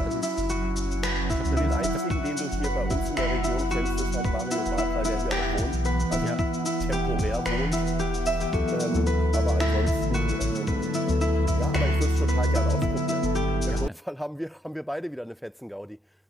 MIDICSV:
0, 0, Header, 1, 6, 480
1, 0, Start_track
1, 0, Tempo, 535714
1, 1884, Time_signature, 4, 2, 24, 8
1, 12436, End_track
2, 0, Start_track
2, 0, Title_t, "Harp"
2, 0, Program_c, 0, 46
2, 0, Note_on_c, 0, 64, 93
2, 0, Note_on_c, 0, 66, 96
2, 0, Note_on_c, 0, 71, 76
2, 200, Note_off_c, 0, 64, 0
2, 204, Note_on_c, 0, 64, 73
2, 363, Note_off_c, 0, 71, 0
2, 441, Note_off_c, 0, 66, 0
2, 444, Note_on_c, 0, 66, 93
2, 922, Note_on_c, 0, 71, 75
2, 1159, Note_off_c, 0, 64, 0
2, 1163, Note_on_c, 0, 64, 67
2, 1400, Note_off_c, 0, 64, 0
2, 1404, Note_on_c, 0, 64, 94
2, 1639, Note_off_c, 0, 64, 0
2, 1642, Note_on_c, 0, 64, 72
2, 1881, Note_off_c, 0, 66, 0
2, 1885, Note_on_c, 0, 66, 93
2, 2361, Note_off_c, 0, 71, 0
2, 2364, Note_on_c, 0, 71, 73
2, 2600, Note_off_c, 0, 64, 0
2, 2603, Note_on_c, 0, 64, 67
2, 2839, Note_off_c, 0, 64, 0
2, 2843, Note_on_c, 0, 64, 84
2, 3079, Note_off_c, 0, 64, 0
2, 3083, Note_on_c, 0, 64, 67
2, 3320, Note_off_c, 0, 66, 0
2, 3323, Note_on_c, 0, 66, 95
2, 3800, Note_off_c, 0, 71, 0
2, 3803, Note_on_c, 0, 71, 77
2, 4039, Note_off_c, 0, 64, 0
2, 4042, Note_on_c, 0, 64, 72
2, 4280, Note_off_c, 0, 64, 0
2, 4283, Note_on_c, 0, 64, 88
2, 4521, Note_off_c, 0, 64, 0
2, 4525, Note_on_c, 0, 64, 70
2, 4765, Note_on_c, 0, 67, 89
2, 4819, Note_off_c, 0, 66, 0
2, 5241, Note_off_c, 0, 71, 0
2, 5245, Note_on_c, 0, 71, 80
2, 5481, Note_off_c, 0, 64, 0
2, 5484, Note_on_c, 0, 64, 71
2, 5721, Note_off_c, 0, 64, 0
2, 5725, Note_on_c, 0, 64, 90
2, 5960, Note_off_c, 0, 64, 0
2, 5964, Note_on_c, 0, 64, 74
2, 6200, Note_off_c, 0, 67, 0
2, 6204, Note_on_c, 0, 67, 91
2, 6678, Note_off_c, 0, 71, 0
2, 6682, Note_on_c, 0, 71, 72
2, 6919, Note_off_c, 0, 64, 0
2, 6923, Note_on_c, 0, 64, 70
2, 7159, Note_off_c, 0, 67, 0
2, 7163, Note_on_c, 0, 67, 74
2, 7405, Note_on_c, 0, 76, 71
2, 7532, Note_off_c, 0, 67, 0
2, 7536, Note_on_c, 0, 67, 70
2, 7644, Note_on_c, 0, 66, 90
2, 7698, Note_off_c, 0, 67, 0
2, 8120, Note_off_c, 0, 71, 0
2, 8124, Note_on_c, 0, 71, 79
2, 8360, Note_off_c, 0, 64, 0
2, 8364, Note_on_c, 0, 64, 67
2, 8601, Note_off_c, 0, 64, 0
2, 8605, Note_on_c, 0, 64, 87
2, 8842, Note_off_c, 0, 64, 0
2, 8846, Note_on_c, 0, 64, 73
2, 8949, Note_off_c, 0, 76, 0
2, 9083, Note_off_c, 0, 66, 0
2, 9087, Note_on_c, 0, 66, 105
2, 9562, Note_off_c, 0, 71, 0
2, 9566, Note_on_c, 0, 71, 77
2, 9803, Note_off_c, 0, 64, 0
2, 9807, Note_on_c, 0, 64, 72
2, 10042, Note_off_c, 0, 64, 0
2, 10046, Note_on_c, 0, 64, 93
2, 10278, Note_off_c, 0, 64, 0
2, 10282, Note_on_c, 0, 64, 72
2, 10519, Note_off_c, 0, 66, 0
2, 10522, Note_on_c, 0, 66, 97
2, 11003, Note_off_c, 0, 71, 0
2, 11007, Note_on_c, 0, 71, 82
2, 11245, Note_off_c, 0, 64, 0
2, 11248, Note_on_c, 0, 64, 73
2, 11483, Note_off_c, 0, 64, 0
2, 11487, Note_on_c, 0, 64, 96
2, 11723, Note_off_c, 0, 64, 0
2, 11726, Note_on_c, 0, 64, 81
2, 11964, Note_on_c, 0, 67, 92
2, 12017, Note_off_c, 0, 66, 0
2, 12436, Note_off_c, 0, 64, 0
2, 12436, Note_off_c, 0, 67, 0
2, 12436, Note_off_c, 0, 71, 0
2, 12436, End_track
3, 0, Start_track
3, 0, Title_t, "Synth keys"
3, 0, Program_c, 1, 88
3, 7636, Note_on_c, 1, 54, 82
3, 7640, Note_on_c, 1, 59, 78
3, 7647, Note_on_c, 1, 64, 78
3, 7653, Note_on_c, 1, 69, 94
3, 7819, Control_c, 1, 64, 127
3, 7980, Note_off_c, 1, 54, 0
3, 7982, Note_off_c, 1, 59, 0
3, 7986, Note_off_c, 1, 64, 0
3, 7989, Note_off_c, 1, 69, 0
3, 7996, Note_on_c, 1, 54, 85
3, 8008, Note_on_c, 1, 59, 76
3, 8019, Note_on_c, 1, 64, 85
3, 8031, Note_on_c, 1, 69, 96
3, 9529, Note_off_c, 1, 54, 0
3, 9534, Note_off_c, 1, 59, 0
3, 9540, Note_off_c, 1, 64, 0
3, 9546, Note_off_c, 1, 69, 0
3, 9557, Note_on_c, 1, 54, 84
3, 9562, Note_on_c, 1, 59, 70
3, 9568, Note_on_c, 1, 64, 75
3, 9573, Note_on_c, 1, 69, 85
3, 9901, Note_off_c, 1, 54, 0
3, 9903, Note_off_c, 1, 59, 0
3, 9906, Note_off_c, 1, 64, 0
3, 9909, Note_off_c, 1, 69, 0
3, 9916, Note_on_c, 1, 54, 86
3, 9927, Note_on_c, 1, 59, 72
3, 9940, Note_on_c, 1, 64, 79
3, 9951, Note_on_c, 1, 69, 94
3, 11448, Note_off_c, 1, 54, 0
3, 11454, Note_off_c, 1, 59, 0
3, 11460, Note_off_c, 1, 64, 0
3, 11466, Note_off_c, 1, 69, 0
3, 11480, Note_on_c, 1, 54, 90
3, 11485, Note_on_c, 1, 59, 80
3, 11490, Note_on_c, 1, 64, 81
3, 11494, Control_c, 1, 64, 0
3, 11498, Note_on_c, 1, 69, 88
3, 11666, Control_c, 1, 64, 127
3, 11822, Note_off_c, 1, 54, 0
3, 11825, Note_off_c, 1, 59, 0
3, 11827, Note_off_c, 1, 64, 0
3, 11831, Note_off_c, 1, 69, 0
3, 11849, Note_on_c, 1, 59, 84
3, 11863, Note_on_c, 1, 64, 81
3, 11876, Note_on_c, 1, 69, 97
3, 12436, Note_off_c, 1, 59, 0
3, 12436, Note_off_c, 1, 64, 0
3, 12436, Note_off_c, 1, 69, 0
3, 12436, End_track
4, 0, Start_track
4, 0, Title_t, "Ambient pad"
4, 0, Program_c, 2, 92
4, 0, Note_on_c, 2, 54, 78
4, 0, Note_on_c, 2, 61, 72
4, 0, Note_on_c, 2, 78, 86
4, 1866, Note_off_c, 2, 61, 0
4, 1886, Note_on_c, 2, 59, 76
4, 3769, Note_off_c, 2, 54, 0
4, 3806, Note_on_c, 2, 52, 74
4, 7609, Note_off_c, 2, 52, 0
4, 7609, Note_off_c, 2, 59, 0
4, 7610, Note_off_c, 2, 78, 0
4, 7643, Note_on_c, 2, 57, 72
4, 7643, Note_on_c, 2, 64, 87
4, 7644, Note_on_c, 2, 50, 81
4, 9544, Note_off_c, 2, 57, 0
4, 9562, Note_on_c, 2, 59, 68
4, 11448, Note_off_c, 2, 50, 0
4, 11448, Note_off_c, 2, 64, 0
4, 11464, Note_off_c, 2, 59, 0
4, 11485, Note_on_c, 2, 62, 76
4, 11485, Note_on_c, 2, 69, 94
4, 12436, Note_off_c, 2, 62, 0
4, 12436, Note_off_c, 2, 69, 0
4, 12436, End_track
5, 0, Start_track
5, 0, Title_t, "Sub bass"
5, 0, Program_c, 3, 38
5, 336, Note_on_c, 3, 30, 76
5, 1215, Note_off_c, 3, 30, 0
5, 1297, Note_on_c, 3, 37, 88
5, 1578, Note_off_c, 3, 37, 0
5, 1643, Note_on_c, 3, 28, 87
5, 1725, Note_off_c, 3, 28, 0
5, 2257, Note_on_c, 3, 30, 77
5, 2778, Note_off_c, 3, 30, 0
5, 2846, Note_on_c, 3, 30, 83
5, 3738, Note_off_c, 3, 30, 0
5, 3803, Note_on_c, 3, 28, 98
5, 3884, Note_off_c, 3, 28, 0
5, 4175, Note_on_c, 3, 28, 76
5, 5054, Note_off_c, 3, 28, 0
5, 5135, Note_on_c, 3, 35, 84
5, 5417, Note_off_c, 3, 35, 0
5, 5482, Note_on_c, 3, 26, 92
5, 5564, Note_off_c, 3, 26, 0
5, 6093, Note_on_c, 3, 28, 73
5, 6616, Note_off_c, 3, 28, 0
5, 6683, Note_on_c, 3, 28, 84
5, 7577, Note_off_c, 3, 28, 0
5, 7644, Note_on_c, 3, 38, 101
5, 7725, Note_off_c, 3, 38, 0
5, 8014, Note_on_c, 3, 38, 78
5, 8894, Note_off_c, 3, 38, 0
5, 8974, Note_on_c, 3, 33, 86
5, 9256, Note_off_c, 3, 33, 0
5, 9325, Note_on_c, 3, 33, 90
5, 9405, Note_off_c, 3, 33, 0
5, 9936, Note_on_c, 3, 38, 77
5, 10457, Note_off_c, 3, 38, 0
5, 10523, Note_on_c, 3, 38, 83
5, 11417, Note_off_c, 3, 38, 0
5, 11486, Note_on_c, 3, 31, 101
5, 11566, Note_off_c, 3, 31, 0
5, 11855, Note_on_c, 3, 31, 78
5, 12436, Note_off_c, 3, 31, 0
5, 12436, End_track
6, 0, Start_track
6, 0, Title_t, "Drums"
6, 97, Note_on_c, 9, 82, 27
6, 187, Note_off_c, 9, 82, 0
6, 206, Note_on_c, 9, 82, 68
6, 295, Note_off_c, 9, 82, 0
6, 336, Note_on_c, 9, 82, 29
6, 426, Note_off_c, 9, 82, 0
6, 445, Note_on_c, 9, 82, 43
6, 534, Note_off_c, 9, 82, 0
6, 686, Note_on_c, 9, 82, 70
6, 775, Note_off_c, 9, 82, 0
6, 820, Note_on_c, 9, 82, 29
6, 909, Note_off_c, 9, 82, 0
6, 927, Note_on_c, 9, 26, 76
6, 928, Note_on_c, 9, 82, 42
6, 1017, Note_off_c, 9, 26, 0
6, 1018, Note_off_c, 9, 82, 0
6, 1164, Note_on_c, 9, 36, 87
6, 1168, Note_on_c, 9, 82, 69
6, 1254, Note_off_c, 9, 36, 0
6, 1257, Note_off_c, 9, 82, 0
6, 1299, Note_on_c, 9, 82, 29
6, 1389, Note_off_c, 9, 82, 0
6, 1407, Note_on_c, 9, 82, 40
6, 1496, Note_off_c, 9, 82, 0
6, 1540, Note_on_c, 9, 82, 28
6, 1630, Note_off_c, 9, 82, 0
6, 1647, Note_on_c, 9, 82, 72
6, 1737, Note_off_c, 9, 82, 0
6, 1780, Note_on_c, 9, 82, 29
6, 1869, Note_off_c, 9, 82, 0
6, 1884, Note_on_c, 9, 36, 108
6, 1887, Note_on_c, 9, 82, 43
6, 1974, Note_off_c, 9, 36, 0
6, 1977, Note_off_c, 9, 82, 0
6, 2019, Note_on_c, 9, 82, 29
6, 2108, Note_off_c, 9, 82, 0
6, 2126, Note_on_c, 9, 82, 72
6, 2216, Note_off_c, 9, 82, 0
6, 2257, Note_on_c, 9, 82, 32
6, 2347, Note_off_c, 9, 82, 0
6, 2365, Note_on_c, 9, 82, 45
6, 2455, Note_off_c, 9, 82, 0
6, 2604, Note_on_c, 9, 36, 92
6, 2604, Note_on_c, 9, 82, 72
6, 2693, Note_off_c, 9, 36, 0
6, 2693, Note_off_c, 9, 82, 0
6, 2736, Note_on_c, 9, 82, 33
6, 2826, Note_off_c, 9, 82, 0
6, 2841, Note_on_c, 9, 26, 78
6, 2842, Note_on_c, 9, 82, 45
6, 2930, Note_off_c, 9, 26, 0
6, 2932, Note_off_c, 9, 82, 0
6, 3085, Note_on_c, 9, 82, 78
6, 3175, Note_off_c, 9, 82, 0
6, 3217, Note_on_c, 9, 82, 29
6, 3306, Note_off_c, 9, 82, 0
6, 3325, Note_on_c, 9, 82, 41
6, 3415, Note_off_c, 9, 82, 0
6, 3457, Note_on_c, 9, 82, 30
6, 3546, Note_off_c, 9, 82, 0
6, 3565, Note_on_c, 9, 82, 76
6, 3655, Note_off_c, 9, 82, 0
6, 3697, Note_on_c, 9, 82, 34
6, 3786, Note_off_c, 9, 82, 0
6, 3804, Note_on_c, 9, 36, 115
6, 3805, Note_on_c, 9, 82, 42
6, 3893, Note_off_c, 9, 36, 0
6, 3895, Note_off_c, 9, 82, 0
6, 3938, Note_on_c, 9, 82, 32
6, 4028, Note_off_c, 9, 82, 0
6, 4043, Note_on_c, 9, 82, 72
6, 4133, Note_off_c, 9, 82, 0
6, 4174, Note_on_c, 9, 82, 32
6, 4264, Note_off_c, 9, 82, 0
6, 4284, Note_on_c, 9, 82, 46
6, 4373, Note_off_c, 9, 82, 0
6, 4522, Note_on_c, 9, 82, 74
6, 4612, Note_off_c, 9, 82, 0
6, 4654, Note_on_c, 9, 82, 30
6, 4743, Note_off_c, 9, 82, 0
6, 4758, Note_on_c, 9, 26, 78
6, 4760, Note_on_c, 9, 82, 43
6, 4848, Note_off_c, 9, 26, 0
6, 4850, Note_off_c, 9, 82, 0
6, 5001, Note_on_c, 9, 82, 80
6, 5004, Note_on_c, 9, 36, 96
6, 5091, Note_off_c, 9, 82, 0
6, 5093, Note_off_c, 9, 36, 0
6, 5132, Note_on_c, 9, 82, 32
6, 5222, Note_off_c, 9, 82, 0
6, 5242, Note_on_c, 9, 82, 42
6, 5331, Note_off_c, 9, 82, 0
6, 5376, Note_on_c, 9, 82, 31
6, 5466, Note_off_c, 9, 82, 0
6, 5485, Note_on_c, 9, 82, 80
6, 5574, Note_off_c, 9, 82, 0
6, 5616, Note_on_c, 9, 82, 31
6, 5705, Note_off_c, 9, 82, 0
6, 5724, Note_on_c, 9, 36, 109
6, 5725, Note_on_c, 9, 82, 41
6, 5813, Note_off_c, 9, 36, 0
6, 5815, Note_off_c, 9, 82, 0
6, 5857, Note_on_c, 9, 82, 29
6, 5947, Note_off_c, 9, 82, 0
6, 5965, Note_on_c, 9, 82, 74
6, 6055, Note_off_c, 9, 82, 0
6, 6096, Note_on_c, 9, 82, 31
6, 6185, Note_off_c, 9, 82, 0
6, 6204, Note_on_c, 9, 82, 45
6, 6294, Note_off_c, 9, 82, 0
6, 6443, Note_on_c, 9, 36, 96
6, 6445, Note_on_c, 9, 82, 73
6, 6533, Note_off_c, 9, 36, 0
6, 6535, Note_off_c, 9, 82, 0
6, 6576, Note_on_c, 9, 82, 31
6, 6666, Note_off_c, 9, 82, 0
6, 6682, Note_on_c, 9, 26, 74
6, 6684, Note_on_c, 9, 82, 46
6, 6772, Note_off_c, 9, 26, 0
6, 6773, Note_off_c, 9, 82, 0
6, 6920, Note_on_c, 9, 82, 78
6, 7010, Note_off_c, 9, 82, 0
6, 7054, Note_on_c, 9, 82, 32
6, 7143, Note_off_c, 9, 82, 0
6, 7164, Note_on_c, 9, 82, 42
6, 7253, Note_off_c, 9, 82, 0
6, 7297, Note_on_c, 9, 82, 30
6, 7386, Note_off_c, 9, 82, 0
6, 7403, Note_on_c, 9, 82, 77
6, 7492, Note_off_c, 9, 82, 0
6, 7533, Note_on_c, 9, 82, 33
6, 7623, Note_off_c, 9, 82, 0
6, 7643, Note_on_c, 9, 36, 108
6, 7646, Note_on_c, 9, 82, 44
6, 7733, Note_off_c, 9, 36, 0
6, 7735, Note_off_c, 9, 82, 0
6, 7778, Note_on_c, 9, 82, 28
6, 7867, Note_off_c, 9, 82, 0
6, 7885, Note_on_c, 9, 82, 68
6, 7975, Note_off_c, 9, 82, 0
6, 8016, Note_on_c, 9, 82, 31
6, 8105, Note_off_c, 9, 82, 0
6, 8124, Note_on_c, 9, 82, 46
6, 8214, Note_off_c, 9, 82, 0
6, 8366, Note_on_c, 9, 82, 69
6, 8455, Note_off_c, 9, 82, 0
6, 8498, Note_on_c, 9, 82, 29
6, 8588, Note_off_c, 9, 82, 0
6, 8605, Note_on_c, 9, 26, 69
6, 8607, Note_on_c, 9, 82, 44
6, 8695, Note_off_c, 9, 26, 0
6, 8696, Note_off_c, 9, 82, 0
6, 8844, Note_on_c, 9, 36, 93
6, 8845, Note_on_c, 9, 82, 75
6, 8933, Note_off_c, 9, 36, 0
6, 8935, Note_off_c, 9, 82, 0
6, 8979, Note_on_c, 9, 82, 31
6, 9069, Note_off_c, 9, 82, 0
6, 9087, Note_on_c, 9, 82, 41
6, 9176, Note_off_c, 9, 82, 0
6, 9218, Note_on_c, 9, 82, 29
6, 9308, Note_off_c, 9, 82, 0
6, 9327, Note_on_c, 9, 82, 73
6, 9417, Note_off_c, 9, 82, 0
6, 9456, Note_on_c, 9, 82, 32
6, 9546, Note_off_c, 9, 82, 0
6, 9565, Note_on_c, 9, 36, 106
6, 9565, Note_on_c, 9, 82, 41
6, 9654, Note_off_c, 9, 36, 0
6, 9654, Note_off_c, 9, 82, 0
6, 9698, Note_on_c, 9, 82, 28
6, 9788, Note_off_c, 9, 82, 0
6, 9804, Note_on_c, 9, 82, 68
6, 9893, Note_off_c, 9, 82, 0
6, 9936, Note_on_c, 9, 82, 30
6, 10025, Note_off_c, 9, 82, 0
6, 10046, Note_on_c, 9, 82, 42
6, 10135, Note_off_c, 9, 82, 0
6, 10285, Note_on_c, 9, 36, 85
6, 10286, Note_on_c, 9, 82, 72
6, 10375, Note_off_c, 9, 36, 0
6, 10375, Note_off_c, 9, 82, 0
6, 10416, Note_on_c, 9, 82, 32
6, 10505, Note_off_c, 9, 82, 0
6, 10524, Note_on_c, 9, 26, 72
6, 10525, Note_on_c, 9, 82, 44
6, 10613, Note_off_c, 9, 26, 0
6, 10615, Note_off_c, 9, 82, 0
6, 10765, Note_on_c, 9, 82, 70
6, 10855, Note_off_c, 9, 82, 0
6, 10899, Note_on_c, 9, 82, 32
6, 10989, Note_off_c, 9, 82, 0
6, 11009, Note_on_c, 9, 82, 39
6, 11098, Note_off_c, 9, 82, 0
6, 11140, Note_on_c, 9, 82, 28
6, 11230, Note_off_c, 9, 82, 0
6, 11247, Note_on_c, 9, 82, 73
6, 11337, Note_off_c, 9, 82, 0
6, 11379, Note_on_c, 9, 82, 31
6, 11468, Note_off_c, 9, 82, 0
6, 11486, Note_on_c, 9, 36, 104
6, 11488, Note_on_c, 9, 82, 39
6, 11575, Note_off_c, 9, 36, 0
6, 11578, Note_off_c, 9, 82, 0
6, 11619, Note_on_c, 9, 82, 27
6, 11709, Note_off_c, 9, 82, 0
6, 11726, Note_on_c, 9, 82, 64
6, 11816, Note_off_c, 9, 82, 0
6, 11857, Note_on_c, 9, 82, 28
6, 11947, Note_off_c, 9, 82, 0
6, 11965, Note_on_c, 9, 82, 41
6, 12055, Note_off_c, 9, 82, 0
6, 12203, Note_on_c, 9, 82, 63
6, 12293, Note_off_c, 9, 82, 0
6, 12336, Note_on_c, 9, 82, 31
6, 12426, Note_off_c, 9, 82, 0
6, 12436, End_track
0, 0, End_of_file